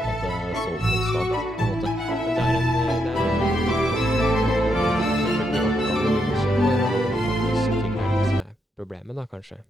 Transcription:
0.01 0.65 A1 medium
0.01 0.79 A4 medium
0.01 0.28 A5 medium
0.28 0.36 B5 medium
0.54 0.74 C#4 medium
0.54 0.74 E4 soft
0.54 0.74 A4 medium
0.54 0.74 E5 soft
0.54 0.63 C#6 medium
0.80 1.43 A1 medium
0.80 1.57 F#4 medium
0.80 1.06 E6 medium
1.07 1.20 D6 medium
1.20 1.25 C#6 medium
1.33 1.53 D4 medium
1.33 1.53 F#4 medium
1.33 1.52 A4 medium
1.33 1.52 D5 medium
1.33 1.41 B5 medium
1.59 2.21 A1 medium
1.59 3.12 E4 medium
1.59 1.67 A5 medium
1.85 1.90 G#5 medium
1.98 2.11 F#5 medium
2.10 2.30 C#4 medium
2.10 2.30 E4 medium
2.10 2.30 A4 medium
2.10 2.30 E5 medium
2.10 2.37 E5 medium
2.37 2.99 E1 medium
2.37 2.89 A5 medium
2.88 3.08 C#4 medium
2.88 3.08 E4 medium
2.88 3.08 A4 medium
2.88 3.08 E5 medium
2.88 2.97 G#5 medium
3.15 3.85 E1 medium
3.15 3.39 G3 medium
3.15 3.39 E4 medium
3.15 3.92 G4 medium
3.15 3.39 B4 soft
3.15 3.40 E5 medium
3.15 3.23 B5 medium
3.41 3.68 B3 soft
3.41 3.67 G4 medium
3.41 3.67 G4 soft
3.41 3.67 G5 soft
3.41 3.68 C6 medium
3.67 3.94 G3 soft
3.67 3.93 E4 soft
3.67 3.94 B4 soft
3.67 3.94 E5 soft
3.67 3.95 D6 medium
3.94 4.64 A1 medium
3.94 4.18 C4 soft
3.94 4.18 E4 soft
3.94 5.51 A4 medium
3.94 4.18 C5 soft
3.94 4.21 E6 medium
4.20 4.46 A3 soft
4.20 4.46 C4 soft
4.20 4.46 A4 soft
4.20 4.46 E5 soft
4.20 4.34 D6 medium
4.35 4.46 C6 medium
4.46 4.73 C4 soft
4.46 4.73 E4 soft
4.46 4.73 C5 soft
4.46 4.55 C6 medium
4.72 5.43 D2 medium
4.72 4.97 F3 medium
4.72 4.97 F4 medium
4.72 4.97 D5 medium
4.72 4.98 D6 medium
4.99 5.25 A3 soft
4.99 5.25 D4 soft
4.99 5.25 A4 soft
4.99 5.25 F5 soft
4.99 5.25 E6 medium
5.25 5.52 F3 soft
5.25 5.52 F4 soft
5.25 5.51 D5 soft
5.25 5.34 F6 medium
5.52 6.23 D2 medium
5.52 5.77 A3 soft
5.52 5.77 D4 soft
5.52 5.77 F#4 soft
5.52 6.30 A4 medium
5.52 5.77 D5 soft
5.52 5.61 F#6 medium
5.78 6.05 C4 soft
5.78 6.05 F#4 soft
5.78 6.05 A4 soft
5.78 6.05 C5 soft
5.78 5.92 E6 medium
5.94 6.06 D6 medium
6.04 6.32 A3 soft
6.04 6.30 D4 soft
6.04 6.31 F#4 soft
6.04 6.30 D5 soft
6.04 6.32 C6 medium
6.31 7.03 G1 medium
6.31 6.56 G3 soft
6.31 6.56 D4 soft
6.31 7.13 G4 medium
6.31 6.56 B4 soft
6.31 6.56 D5 soft
6.31 6.41 G5 medium
6.58 6.85 B3 soft
6.58 6.85 G4 soft
6.58 6.83 B4 soft
6.58 6.84 A5 medium
6.84 7.13 G3 soft
6.84 7.13 D4 soft
6.84 7.12 B4 soft
6.84 7.12 D5 soft
6.84 7.13 B5 medium
7.11 7.86 A1 medium
7.11 7.38 A3 soft
7.11 7.38 F4 soft
7.11 7.96 F4 soft
7.11 7.38 A4 soft
7.11 7.54 C6 medium
7.40 7.68 C4 soft
7.40 7.68 F4 soft
7.40 7.68 A4 soft
7.40 7.68 C5 soft
7.56 7.61 A5 soft
7.68 7.96 A3 soft
7.68 7.96 F4 soft
7.68 7.96 A4 soft
7.68 7.78 F5 soft
7.95 8.40 G1 soft
7.95 8.22 G3 soft
7.95 8.22 E4 soft
7.95 8.40 E4 soft
7.95 8.22 C5 soft
7.95 8.40 G5 medium
8.24 8.40 C4 soft
8.24 8.40 G4 soft
8.24 8.40 E5 soft

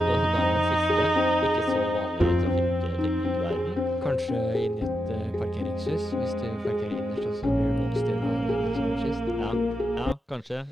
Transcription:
0.00 2.17 F2 medium
0.00 2.22 D#4 loud
0.00 0.20 G#4 medium
0.38 0.72 C4 medium
0.65 frame drum soft
0.89 1.07 G#4 medium
0.89 frame drum soft
1.16 1.33 C4 medium
1.16 frame drum soft
1.42 1.59 G#4 medium
1.67 2.02 C4 medium
2.20 4.78 F2 medium
2.20 4.56 C4 medium
2.20 2.37 F4 medium
2.20 frame drum medium
2.46 2.80 C4 medium
2.46 frame drum soft
2.98 3.16 D#4 medium
3.25 3.42 C4 medium
3.50 3.68 G#4 medium
3.50 frame drum soft
3.76 3.94 C4 medium
4.02 4.20 C5 medium
4.28 4.46 C4 medium
4.55 4.72 G#4 medium
4.55 frame drum soft
4.81 7.40 F2 medium
4.81 7.45 G#3 medium
4.81 5.16 C4 medium
5.34 5.51 G#4 medium
5.60 5.77 C4 medium
5.86 6.04 G#4 medium
6.12 6.46 C4 medium
6.65 6.82 G#4 medium
6.91 7.08 C4 medium
7.17 7.35 G#4 medium
7.43 10.01 A#1 medium
7.43 10.06 A#3 medium
7.43 7.78 C#4 medium
7.96 8.13 G#4 medium
8.22 8.39 C#4 medium
8.49 8.66 G#4 medium
8.74 9.09 C#4 medium
9.27 9.44 F4 medium
9.53 9.70 A#3 medium
9.80 9.97 G#4 medium
10.06 10.12 C2 medium
10.06 10.12 C4 medium
10.06 10.12 C4 loud

